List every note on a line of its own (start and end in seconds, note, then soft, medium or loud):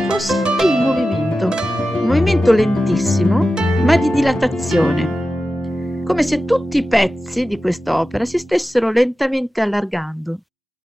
0.00 0.11 F4 medium
0.11 0.44 C3 medium
0.11 0.16 E5 loud
0.29 0.44 G3 medium
0.29 0.44 C4 soft
0.29 0.45 E4 medium
0.29 0.45 C5 medium
0.45 0.57 G3 soft
0.45 0.58 C4 soft
0.45 0.58 E4 soft
0.45 0.59 D5 loud
0.59 0.94 D3 medium
0.59 1.48 E5 loud
0.80 0.96 A3 soft
0.80 0.95 D4 soft
0.80 0.96 E4 soft
0.96 1.23 A3 medium
0.96 1.22 D4 soft
0.96 1.23 E4 medium
1.12 1.44 A2 medium
1.31 1.45 A3 medium
1.31 1.46 D4 soft
1.31 1.45 E4 medium
1.46 1.58 A3 soft
1.46 1.58 D4 soft
1.46 1.58 E4 medium
1.52 1.59 E5 medium
1.58 3.64 D5 loud
1.62 1.93 A#2 medium
1.78 1.93 A#3 soft
1.78 1.93 D4 soft
1.78 1.94 F4 medium
1.94 2.20 A#3 medium
1.94 2.20 D4 medium
1.94 2.21 F4 medium
2.10 2.41 F2 medium
2.26 2.41 A#3 medium
2.26 2.41 D4 medium
2.26 2.42 F4 medium
2.42 2.54 A#3 soft
2.42 2.55 D4 soft
2.42 2.55 F4 medium
2.58 2.90 C3 medium
2.75 2.90 G3 soft
2.75 2.90 C4 soft
2.75 2.90 E4 medium
2.91 3.19 G3 medium
2.91 3.19 C4 medium
2.91 3.19 E4 medium
3.06 3.40 G2 medium
3.24 3.40 G3 medium
3.24 3.40 C4 medium
3.24 3.41 E4 medium
3.41 3.55 G3 medium
3.41 3.55 C4 soft
3.41 3.55 E4 medium
3.57 3.94 F2 medium
3.57 4.46 A4 medium
3.77 3.93 A3 medium
3.77 3.94 C4 soft
3.77 3.94 F4 soft
3.94 4.25 A3 medium
3.94 4.25 C4 medium
3.94 4.25 F4 medium
4.13 4.50 C3 medium
4.34 4.51 A3 medium
4.34 4.50 C4 soft
4.34 4.51 F4 medium
4.52 4.66 A3 soft
4.52 4.66 C4 soft
4.52 4.67 F4 medium
4.59 8.44 F2 medium
4.65 8.47 C3 medium
4.70 8.50 F3 medium
4.70 8.50 F4 medium
4.76 8.52 A3 medium
4.82 8.55 C4 medium